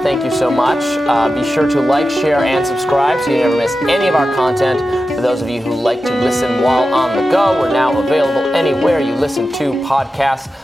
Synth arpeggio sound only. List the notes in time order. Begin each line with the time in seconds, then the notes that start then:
0.14 E4
0.32 F#4
0.50 C#4
0.68 F#4
1.06 G#4
1.25 F#4
1.42 E4
1.61 D4
1.98 E4
2.16 F#4
2.34 C#4
2.53 F#4
2.90 G#4
3.08 F#4
3.27 D4
3.45 C#4
3.81 D4
4.01 F#4
4.19 C#4
4.37 F#4
4.74 G#4
4.93 F#4
5.10 D4
5.29 C#4
5.66 D4
5.85 F#4
6.03 C#4
6.22 F#4
6.59 G4
6.77 F#4
6.95 E4
7.14 D4
7.52 F#4
7.70 G4
7.89 D4
8.08 F#4
8.45 G#4
8.63 F#4
8.81 D#4
8.99 C#4
9.36 F4
9.54 F#4
9.73 C#4